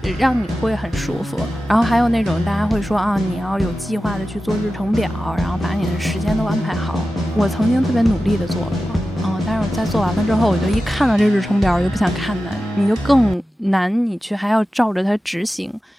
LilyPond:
<<
  \new Staff \with { instrumentName = "Fingered electric bass" } { \clef bass \time 6/8 \key cis \minor \tempo 4. = 45 cis,8 cis,8 cis8 cis,8 cis,8 e,8 | b,,8 b,,8 b,8 b,,8 b,,8 d,8 | dis,8 dis,8 dis8 dis,8 dis,8 fis,8 | fis,,8 fis,,8 fis,8 fis,,8 fis,,8 dis,8 |
cis,8 b,8 cis,8 b,,8 gis,8 cis,8 | }
  \new DrumStaff \with { instrumentName = "Drums" } \drummode { \time 6/8 <cymc bd sn>8 <cymr sn>8 <bd cymr sn>8 <cymr sn>8 <cymr sn>8 <cymr sn>8 | <bd sn>8 sn8 <bd sn>8 sn8 sn8 sn8 | <bd sn>16 sn16 sn16 sn16 <bd sn>16 sn16 sn16 sn16 sn16 sn16 sn16 sn16 | <bd sn>16 sn16 sn16 sn16 <bd sn>16 sn16 sn16 sn32 sn32 sn32 sn32 sn32 sn32 sn32 sn32 sn32 sn32 |
<cymc bd>8 cymr8 <bd cymr>8 <cymr sn>8 cymr8 cymr8 | }
>>